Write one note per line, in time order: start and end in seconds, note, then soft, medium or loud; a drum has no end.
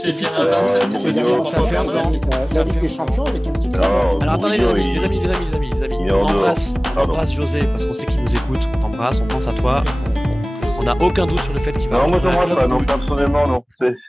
0.06 0.22 E4 medium
0.06 closed hi-hat medium
0.15 closed hi-hat medium
0.25 0.41 G#4 medium
0.25 clap loud
0.25 closed hi-hat medium
0.34 closed hi-hat medium
0.43 0.59 E4 medium
0.43 closed hi-hat soft
0.48 closed hi-hat medium
0.53 closed hi-hat medium
0.58 closed hi-hat medium
0.62 0.78 B3 medium
0.62 open hi-hat medium
0.71 closed hi-hat medium
0.81 1.08 C4 medium
0.81 clap loud
0.81 closed hi-hat medium
0.91 closed hi-hat medium
1.00 closed hi-hat medium
1.10 1.36 D4 medium
1.10 closed hi-hat medium
1.19 closed hi-hat soft
1.29 closed hi-hat medium
1.38 1.54 E4 medium
1.38 closed hi-hat soft
1.44 closed hi-hat soft
1.51 closed hi-hat medium
1.57 1.84 A1 loud
1.57 1.73 A3 loud
1.57 kick loud
1.57 closed hi-hat medium
1.63 closed hi-hat medium
1.69 closed hi-hat medium
1.76 1.92 C4 medium
1.76 closed hi-hat medium
1.85 closed hi-hat medium
1.95 2.11 E4 medium
1.95 closed hi-hat medium
2.04 2.22 A1 loud
2.04 kick loud
2.04 closed hi-hat medium
2.13 2.49 D4 medium
2.13 closed hi-hat medium
2.22 2.50 A1 loud
2.22 kick medium
2.22 closed hi-hat medium
2.32 clap loud
2.32 closed hi-hat medium
2.42 closed hi-hat medium
2.51 2.69 A1 loud
2.51 2.87 E4 medium
2.51 kick medium
2.51 closed hi-hat medium
2.61 closed hi-hat medium
2.70 2.88 A1 loud
2.70 kick medium
2.70 closed hi-hat medium
2.89 3.05 C4 medium
2.89 closed hi-hat medium
3.07 3.53 A1 loud
3.07 3.23 A3 medium
3.07 kick loud
3.07 closed hi-hat medium
3.17 closed hi-hat medium
3.27 3.43 C4 medium
3.27 clap medium
3.27 closed hi-hat medium
3.36 closed hi-hat medium
3.45 3.61 E4 medium
3.45 closed hi-hat medium
3.55 3.73 A1 loud
3.55 kick medium
3.55 closed hi-hat medium
3.64 3.80 B3 medium
3.64 closed hi-hat medium
3.73 4.01 A1 loud
3.73 kick medium
3.73 closed hi-hat medium
3.83 4.10 C4 medium
3.83 clap loud
3.83 closed hi-hat medium
3.93 closed hi-hat medium
4.02 4.20 A1 loud
4.02 kick medium
4.02 closed hi-hat medium
4.11 4.38 D4 medium
4.11 closed hi-hat medium
4.21 4.39 A2 loud
4.21 kick loud
4.21 closed hi-hat medium
4.40 4.56 E4 medium
4.40 closed hi-hat medium
4.59 4.79 F1 loud
4.59 4.75 F4 loud
4.59 kick loud
4.59 closed hi-hat medium
4.68 closed hi-hat medium
4.77 5.04 A1 loud
4.77 4.93 G#4 loud
4.77 closed hi-hat medium
4.87 closed hi-hat medium
4.96 5.12 A4 medium
4.96 closed hi-hat medium
5.06 5.24 F2 loud
5.06 kick medium
5.06 closed hi-hat medium
5.15 5.51 G#4 medium
5.15 closed hi-hat medium
5.24 5.52 F1 loud
5.24 kick medium
5.24 closed hi-hat medium
5.34 clap loud
5.34 closed hi-hat medium
5.44 closed hi-hat medium
5.53 5.71 F1 loud
5.53 5.88 A4 medium
5.53 kick medium
5.53 closed hi-hat medium
5.63 closed hi-hat medium
5.71 6.08 F1 loud
5.71 kick loud
5.71 closed hi-hat medium
5.91 6.07 F4 medium
5.91 closed hi-hat medium
6.09 6.30 E1 loud
6.09 6.25 E4 medium
6.09 kick loud
6.09 closed hi-hat medium
6.19 closed hi-hat medium
6.28 6.37 D1 loud
6.28 6.44 G#4 medium
6.28 clap loud
6.28 closed hi-hat medium
6.38 closed hi-hat medium
6.47 6.63 E4 loud
6.47 closed hi-hat soft
6.52 closed hi-hat medium
6.57 6.75 E1 loud
6.57 kick medium
6.57 closed hi-hat medium
6.62 closed hi-hat medium
6.66 6.82 B3 medium
6.66 open hi-hat medium
6.75 7.03 E1 loud
6.75 kick medium
6.75 closed hi-hat medium
6.85 7.12 C4 medium
6.85 clap loud
6.85 closed hi-hat medium
6.95 closed hi-hat medium
7.04 7.22 E1 loud
7.04 kick medium
7.04 closed hi-hat medium
7.13 7.40 D4 medium
7.13 closed hi-hat medium
7.23 7.59 E2 loud
7.23 kick medium
7.23 closed hi-hat soft
7.32 closed hi-hat medium
7.42 7.58 E4 medium
7.42 closed hi-hat soft
7.48 closed hi-hat soft
7.54 closed hi-hat medium
7.61 7.88 A1 loud
7.61 12.09 C3 medium
7.61 12.09 A3 medium
7.61 7.77 A3 loud
7.61 10.59 E4 medium
7.61 kick loud
7.80 7.96 C4 medium
7.99 8.14 E4 medium
8.08 8.26 A1 loud
8.08 kick loud
8.17 8.53 D4 medium
8.27 8.54 A1 loud
8.27 kick medium
8.36 clap loud
8.55 8.73 A1 loud
8.55 8.90 E4 medium
8.55 kick medium
8.74 8.92 A1 loud
8.74 kick medium
8.93 9.09 C4 medium
9.11 9.57 A1 loud
9.11 9.27 A3 medium
9.11 kick loud
9.30 9.46 C4 medium
9.30 clap medium
9.49 9.65 E4 medium
9.59 9.77 A1 loud
9.59 kick loud
9.68 9.84 B3 medium
9.78 10.05 A1 loud
9.78 kick medium
9.87 10.14 C4 medium
9.87 clap loud
10.06 10.24 A1 loud
10.06 kick medium
10.15 10.42 D4 medium
10.25 10.43 A2 loud
10.25 kick medium
10.44 10.59 E4 medium
10.62 10.83 F1 loud
10.62 12.12 F4 medium
10.62 10.78 F4 loud
10.62 kick loud
10.81 11.08 A1 loud
10.81 10.97 G#4 medium
11.00 11.16 A4 medium
11.10 11.28 F2 loud
11.10 kick loud
11.19 11.54 G#4 medium
11.28 11.56 F1 loud
11.28 kick medium
11.38 clap loud
11.56 11.75 F1 loud
11.56 11.92 A4 medium
11.56 kick medium
11.76 12.12 F1 loud
11.76 kick medium
11.95 12.11 F4 medium
12.13 12.34 E1 loud
12.13 13.58 B2 medium
12.13 13.58 G#3 medium
12.13 12.29 E4 medium
12.13 13.58 E4 medium
12.13 kick loud
12.32 12.41 D1 loud
12.32 12.48 G#4 medium
12.32 clap medium
12.51 12.67 E4 medium
12.61 12.79 E1 loud
12.61 kick medium
12.69 12.86 B3 medium
12.79 13.07 E1 loud
12.79 kick medium
12.89 13.15 C4 medium
12.89 clap loud
13.08 13.26 E1 loud
13.08 kick medium
13.17 13.44 D4 medium
13.27 13.58 E2 loud
13.27 kick medium
13.45 13.58 E4 medium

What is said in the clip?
fais virer Euh, à 27 C'est Mourinho, la dernière ça fois fait qu'on a 11 ans. gagné, euh, Ça la Ligue des 11 ans. Champions avec un petit club. hein. Alors attendez les amis, les amis, les amis, les amis, les On embrasse, on embrasse José parce qu'on sait qu'il nous écoute. On t'embrasse, on pense à toi. On- on-. On n'a aucun doute sur le fait qu'il va Non, moi club pas, non, personnellement, non.